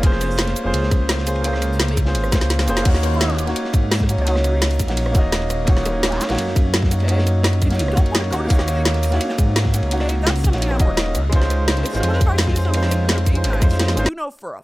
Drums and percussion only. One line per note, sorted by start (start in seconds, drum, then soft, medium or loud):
0.03 kick loud
0.03 closed hi-hat loud
0.03 ride medium
0.12 cross-stick soft
0.12 snare soft
0.21 cross-stick soft
0.21 closed hi-hat medium
0.21 ride medium
0.21 shaker medium
0.38 snare loud
0.38 closed hi-hat medium
0.38 ride medium
0.47 snare medium
0.47 closed hi-hat soft
0.56 closed hi-hat medium
0.56 shaker medium
0.74 closed hi-hat loud
0.74 ride medium
0.83 snare soft
0.91 kick loud
0.91 closed hi-hat medium
0.91 ride medium
0.91 shaker medium
1.09 snare loud
1.09 closed hi-hat loud
1.09 ride medium
1.18 snare medium
1.27 closed hi-hat medium
1.27 ride medium
1.27 shaker medium
1.36 ride soft
1.44 closed hi-hat loud
1.44 ride medium
1.53 cross-stick soft
1.53 snare soft
1.62 cross-stick soft
1.62 closed hi-hat medium
1.62 ride medium
1.62 shaker medium
1.79 snare loud
1.79 closed hi-hat loud
1.79 ride medium
1.88 closed hi-hat soft
1.97 kick medium
1.97 closed hi-hat medium
1.97 ride medium
1.97 shaker medium
2.06 snare medium
2.15 closed hi-hat loud
2.15 ride medium
2.24 cross-stick medium
2.24 shaker soft
2.32 kick loud
2.32 snare medium
2.32 snare loud
2.32 closed hi-hat medium
2.32 ride medium
2.32 shaker medium
2.41 snare medium
2.41 closed hi-hat soft
2.50 snare medium
2.50 closed hi-hat loud
2.50 ride medium
2.59 snare medium
2.59 snare loud
2.59 ride medium
2.68 closed hi-hat medium
2.68 shaker medium
2.77 snare medium
2.77 ride medium
2.77 shaker soft
2.85 kick loud
2.85 closed hi-hat loud
2.85 crash loud
2.85 ride medium
2.94 cross-stick soft
2.94 snare soft
3.03 cross-stick soft
3.03 closed hi-hat medium
3.03 ride medium
3.03 shaker medium
3.21 snare loud
3.21 closed hi-hat medium
3.21 ride medium
3.30 snare soft
3.30 closed hi-hat soft
3.39 closed hi-hat medium
3.39 ride medium
3.39 shaker medium
3.47 snare soft
3.47 closed hi-hat soft
3.56 closed hi-hat medium
3.56 ride medium
3.65 snare soft
3.73 kick loud
3.73 closed hi-hat medium
3.73 ride medium
3.73 shaker medium
3.91 snare loud
3.91 closed hi-hat medium
3.91 ride medium
4.00 kick medium
4.00 snare medium
4.09 closed hi-hat medium
4.09 ride medium
4.09 shaker medium
4.18 ride soft
4.27 closed hi-hat loud
4.27 ride medium
4.36 cross-stick soft
4.36 snare medium
4.44 cross-stick soft
4.44 closed hi-hat medium
4.44 ride medium
4.44 shaker medium
4.61 snare loud
4.61 closed hi-hat loud
4.61 ride medium
4.71 closed hi-hat soft
4.79 kick medium
4.79 closed hi-hat medium
4.79 ride medium
4.79 shaker medium
4.88 snare medium
4.88 closed hi-hat soft
4.97 closed hi-hat medium
4.97 ride medium
5.06 cross-stick medium
5.15 kick loud
5.15 closed hi-hat medium
5.15 ride medium
5.15 shaker medium
5.32 snare loud
5.32 closed hi-hat medium
5.32 ride loud
5.42 ride soft
5.50 cross-stick soft
5.50 closed hi-hat medium
5.50 ride medium
5.50 shaker medium
5.67 kick loud
5.67 closed hi-hat medium
5.67 ride medium
5.77 cross-stick soft
5.77 snare soft
5.86 cross-stick soft
5.86 closed hi-hat medium
5.86 ride medium
5.86 shaker medium
6.03 snare loud
6.03 closed hi-hat medium
6.03 ride medium
6.12 snare medium
6.12 closed hi-hat soft
6.21 snare loud
6.21 closed hi-hat medium
6.21 ride medium
6.21 shaker medium
6.29 snare medium
6.29 closed hi-hat soft
6.29 ride medium
6.34 snare medium
6.34 ride medium
6.38 closed hi-hat medium
6.38 ride medium
6.47 snare soft
6.56 kick loud
6.56 closed hi-hat medium
6.56 ride medium
6.56 shaker medium
6.74 snare loud
6.74 closed hi-hat medium
6.74 ride medium
6.83 kick medium
6.83 snare medium
6.91 closed hi-hat medium
6.91 ride medium
6.91 shaker medium
7.00 ride soft
7.08 closed hi-hat medium
7.08 ride medium
7.18 cross-stick soft
7.18 snare soft
7.26 cross-stick soft
7.26 closed hi-hat medium
7.26 ride medium
7.26 shaker medium
7.43 snare loud
7.43 closed hi-hat medium
7.43 ride medium
7.53 closed hi-hat soft
7.62 kick medium
7.62 closed hi-hat medium
7.62 ride medium
7.62 shaker medium
7.71 snare medium
7.71 closed hi-hat soft
7.79 closed hi-hat medium
7.79 ride medium
7.88 cross-stick medium
7.97 kick loud
7.97 closed hi-hat medium
7.97 ride medium
7.97 shaker medium
8.06 closed hi-hat soft
8.15 snare loud
8.15 closed hi-hat medium
8.15 ride medium
8.24 ride soft
8.33 cross-stick soft
8.33 closed hi-hat medium
8.33 ride medium
8.33 shaker medium
8.50 kick loud
8.50 closed hi-hat medium
8.50 ride medium
8.59 cross-stick soft
8.59 snare soft
8.68 cross-stick soft
8.68 closed hi-hat medium
8.68 ride medium
8.68 shaker medium
8.85 snare loud
8.85 closed hi-hat medium
8.85 ride medium
8.94 snare soft
8.94 closed hi-hat soft
9.03 closed hi-hat medium
9.03 ride medium
9.03 shaker medium
9.12 snare soft
9.12 closed hi-hat soft
9.21 closed hi-hat medium
9.21 ride medium
9.29 snare soft
9.38 kick loud
9.38 closed hi-hat medium
9.38 ride medium
9.38 shaker medium
9.56 snare loud
9.56 closed hi-hat medium
9.56 ride loud
9.65 kick medium
9.65 snare medium
9.74 closed hi-hat medium
9.74 ride medium
9.74 shaker medium
9.83 ride soft
9.91 closed hi-hat medium
9.91 ride medium
9.99 cross-stick soft
9.99 snare medium
10.09 cross-stick soft
10.09 closed hi-hat medium
10.09 ride medium
10.09 shaker medium
10.27 snare loud
10.27 closed hi-hat loud
10.27 ride medium
10.36 closed hi-hat soft
10.44 kick medium
10.44 closed hi-hat medium
10.44 ride medium
10.44 shaker medium
10.53 snare medium
10.53 closed hi-hat soft
10.62 closed hi-hat medium
10.62 ride medium
10.71 cross-stick medium
10.80 kick loud
10.80 closed hi-hat medium
10.80 ride medium
10.80 shaker medium
10.97 snare loud
10.97 closed hi-hat medium
10.97 ride loud
11.06 ride soft
11.15 cross-stick soft
11.15 closed hi-hat medium
11.15 ride medium
11.15 shaker medium
11.32 kick loud
11.32 closed hi-hat loud
11.32 ride medium
11.42 cross-stick soft
11.42 snare soft
11.50 cross-stick soft
11.50 closed hi-hat medium
11.50 ride medium
11.50 shaker medium
11.68 snare loud
11.68 closed hi-hat loud
11.68 ride medium
11.77 snare soft
11.77 closed hi-hat soft
11.85 closed hi-hat medium
11.85 ride medium
11.85 shaker medium
11.95 snare soft
11.95 closed hi-hat soft
12.03 closed hi-hat loud
12.03 ride medium
12.12 snare soft
12.21 kick medium
12.21 closed hi-hat medium
12.21 ride medium
12.21 shaker medium
12.38 snare loud
12.38 closed hi-hat loud
12.38 ride medium
12.47 kick medium
12.47 snare medium
12.56 closed hi-hat medium
12.56 ride medium
12.56 shaker medium
12.65 ride soft
12.74 closed hi-hat loud
12.74 ride loud
12.83 cross-stick soft
12.83 snare soft
12.83 snare medium
12.91 cross-stick soft
12.91 closed hi-hat medium
12.91 ride medium
12.91 shaker medium
13.08 snare loud
13.08 closed hi-hat loud
13.08 ride medium
13.18 closed hi-hat soft
13.26 kick medium
13.26 closed hi-hat medium
13.26 shaker medium
13.35 closed hi-hat soft
13.44 closed hi-hat loud
13.44 ride medium
13.53 cross-stick medium
13.53 shaker soft
13.62 kick loud
13.62 closed hi-hat medium
13.62 ride medium
13.62 shaker medium
13.71 snare soft
13.71 closed hi-hat soft
13.79 snare medium
13.79 snare loud
13.79 closed hi-hat medium
13.79 ride medium
13.88 snare medium
13.97 closed hi-hat medium
13.97 ride medium
13.97 shaker medium
14.05 snare loud
14.05 snare medium
14.05 ride medium